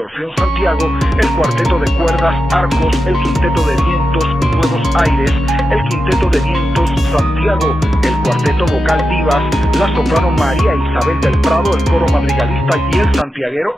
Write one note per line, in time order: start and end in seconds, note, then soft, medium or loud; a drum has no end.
0.38 0.71 A#1 loud
0.38 7.15 A#3 medium
0.38 1.43 C#4 medium
0.38 7.14 A#4 medium
0.38 7.14 C#5 medium
0.38 7.14 F5 medium
0.38 0.54 C#6 loud
0.38 kick loud
0.38 closed hi-hat medium
0.59 0.75 A#5 medium
0.69 1.00 C2 loud
0.80 1.21 C#3 medium
0.80 0.97 C#6 medium
0.80 closed hi-hat medium
1.01 1.42 A#1 loud
1.01 2.08 A#3 medium
1.01 1.18 C6 medium
1.01 kick medium
1.01 closed hi-hat medium
1.12 kick medium
1.22 1.64 C#3 medium
1.22 1.39 A#5 medium
1.22 finger snap loud
1.22 snare loud
1.22 closed hi-hat medium
1.44 1.64 A#2 loud
1.44 2.50 C#4 medium
1.44 1.60 C6 medium
1.44 closed hi-hat medium
1.51 closed hi-hat medium
1.58 closed hi-hat soft
1.65 1.86 A#1 loud
1.65 2.06 C#3 medium
1.65 1.82 A#5 medium
1.65 kick loud
1.65 closed hi-hat medium
1.87 2.68 A#1 loud
1.87 2.93 C#5 medium
1.87 kick medium
1.87 closed hi-hat medium
2.08 2.49 C#3 medium
2.08 2.24 G#5 medium
2.08 closed hi-hat medium
2.19 cross-stick loud
2.29 2.45 A#5 medium
2.50 2.92 C#3 medium
2.50 2.67 C6 medium
2.50 closed hi-hat medium
2.71 3.33 A#1 loud
2.71 3.78 A#3 medium
2.71 3.12 A#5 medium
2.71 finger snap medium
2.71 kick loud
2.71 snare medium
2.71 closed hi-hat medium
2.82 kick medium
2.93 3.34 C#3 medium
2.93 finger snap loud
2.93 snare loud
2.93 closed hi-hat medium
3.14 4.21 C#4 medium
3.14 3.31 C6 medium
3.25 snare medium
3.35 3.56 A#1 loud
3.35 3.77 C#3 medium
3.35 3.76 A#5 medium
3.35 kick loud
3.35 closed hi-hat medium
3.57 3.77 A#1 loud
3.57 4.63 C#5 loud
3.57 kick medium
3.57 open hi-hat medium
3.78 4.22 A#1 loud
3.78 4.20 C#3 loud
3.78 3.95 C#6 loud
3.78 kick loud
3.78 closed hi-hat medium
4.00 4.16 A#5 medium
4.21 4.33 C2 loud
4.21 4.62 C#3 medium
4.21 4.37 C#6 medium
4.21 closed hi-hat medium
4.31 4.41 A#1 loud
4.42 4.83 A#2 loud
4.42 5.49 A#3 medium
4.42 4.58 C6 loud
4.42 kick medium
4.42 closed hi-hat medium
4.53 kick medium
4.63 5.05 C#3 medium
4.63 4.80 A#5 medium
4.63 finger snap loud
4.63 snare loud
4.63 closed hi-hat medium
4.84 5.05 A#1 loud
4.84 5.91 C#4 medium
4.84 5.01 C6 medium
4.84 closed hi-hat medium
4.92 closed hi-hat medium
4.99 closed hi-hat soft
5.05 5.26 A#1 loud
5.05 5.47 C#3 medium
5.05 5.22 A#5 medium
5.05 kick loud
5.05 closed hi-hat medium
5.27 5.82 A#1 loud
5.27 6.33 C#5 medium
5.27 kick medium
5.27 closed hi-hat medium
5.48 5.90 C#3 loud
5.48 5.65 G#5 medium
5.48 closed hi-hat medium
5.59 cross-stick loud
5.70 5.86 A#5 medium
5.80 5.98 A#2 loud
5.91 6.32 C#3 medium
5.91 6.07 C6 medium
5.91 closed hi-hat medium
5.96 6.11 A#1 loud
6.12 6.73 A#1 loud
6.12 7.18 A#3 medium
6.12 6.52 A#5 medium
6.12 finger snap medium
6.12 kick loud
6.12 snare medium
6.12 closed hi-hat medium
6.23 kick medium
6.33 6.75 C#3 medium
6.33 finger snap loud
6.33 snare loud
6.33 closed hi-hat medium
6.55 7.18 C#4 medium
6.55 6.71 C6 medium
6.76 6.96 A#1 loud
6.76 7.19 C#3 medium
6.76 7.16 A#5 medium
6.76 kick loud
6.76 closed hi-hat medium
6.87 closed hi-hat medium
6.97 7.18 A#1 loud
6.97 7.18 C#5 medium
6.97 kick medium
6.97 open hi-hat medium
7.18 7.52 B1 loud
7.18 10.56 B3 medium
7.18 10.56 F#4 medium
7.18 10.56 G#4 medium
7.18 10.56 D#5 medium
7.18 7.35 D#6 loud
7.18 kick loud
7.18 closed hi-hat medium
7.40 7.56 B5 medium
7.50 7.81 C#2 loud
7.61 8.03 D#3 medium
7.61 7.78 C#6 loud
7.61 closed hi-hat medium
7.82 8.23 B1 loud
7.82 8.89 G#3 medium
7.82 7.99 B5 medium
7.82 kick loud
7.82 closed hi-hat medium
7.93 kick medium
8.03 8.45 D#3 medium
8.03 8.20 A#5 medium
8.03 finger snap loud
8.03 snare loud
8.03 closed hi-hat medium
8.25 8.45 B2 loud
8.25 9.31 B3 medium
8.25 8.41 B5 medium
8.25 closed hi-hat medium
8.32 closed hi-hat medium
8.39 closed hi-hat soft
8.46 8.67 B1 loud
8.46 8.88 D#3 medium
8.46 8.63 A#5 medium
8.46 kick loud
8.46 closed hi-hat medium
8.67 9.49 B1 loud
8.67 9.74 D#4 medium
8.67 kick medium
8.67 closed hi-hat medium
8.89 9.30 D#3 medium
8.89 9.05 G#5 medium
8.89 closed hi-hat medium
8.99 cross-stick loud
9.10 9.26 A#5 medium
9.31 9.73 D#3 medium
9.31 9.48 B5 medium
9.31 closed hi-hat medium
9.52 10.14 B1 loud
9.52 10.59 G#3 medium
9.52 9.93 A#5 medium
9.52 finger snap medium
9.52 kick loud
9.52 snare medium
9.52 closed hi-hat medium
9.63 kick medium
9.73 10.15 D#3 medium
9.73 finger snap loud
9.73 snare loud
9.73 closed hi-hat medium
9.95 10.59 B3 medium
9.95 10.12 B5 medium
10.06 snare medium
10.16 10.37 B1 loud
10.16 10.59 D#3 medium
10.16 10.56 A#5 medium
10.16 kick loud
10.16 closed hi-hat medium
10.38 10.58 B1 loud
10.38 10.59 D#4 medium
10.38 kick medium
10.38 open hi-hat medium
10.59 11.03 C#2 loud
10.59 13.21 C#3 medium
10.59 11.01 C#3 loud
10.59 13.21 G#4 medium
10.59 13.21 C5 medium
10.59 13.21 F5 medium
10.59 10.75 C#6 loud
10.59 kick loud
10.59 closed hi-hat medium
10.80 10.97 A#5 medium
11.01 11.14 D#2 loud
11.01 11.43 C#3 medium
11.01 11.18 C#6 medium
11.01 closed hi-hat medium
11.12 11.22 C#2 loud
11.23 11.33 C#3 loud
11.23 12.29 G#3 medium
11.23 11.39 C6 medium
11.23 kick loud
11.23 closed hi-hat medium
11.33 11.64 C#2 loud
11.33 kick medium
11.44 11.86 C#3 medium
11.44 11.61 A#5 medium
11.44 finger snap loud
11.44 snare loud
11.44 closed hi-hat medium
11.65 11.86 C#2 loud
11.65 12.72 C4 medium
11.65 11.82 C6 medium
11.65 closed hi-hat medium
11.72 closed hi-hat medium
11.79 closed hi-hat soft
11.86 12.07 C#2 loud
11.86 12.28 C#3 medium
11.86 12.03 A#5 medium
11.86 kick loud
11.86 closed hi-hat medium
12.08 12.62 C#2 loud
12.08 13.14 C#4 medium
12.08 kick medium
12.08 closed hi-hat medium
12.29 12.70 C#3 medium
12.29 12.45 G#5 medium
12.29 closed hi-hat medium
12.40 cross-stick loud
12.50 12.67 A#5 medium
12.61 12.78 C#3 loud
12.72 13.13 C#3 medium
12.72 12.88 C6 medium
12.72 closed hi-hat medium
12.77 12.92 C#2 loud
12.93 13.03 C#2 loud
12.93 13.21 G#3 medium
12.93 13.21 A#5 medium
12.93 finger snap medium
12.93 kick loud
12.93 snare medium
12.93 closed hi-hat medium
13.04 13.21 C#2 loud
13.04 kick medium
13.14 13.21 C#3 medium
13.14 finger snap loud
13.14 snare loud
13.14 closed hi-hat medium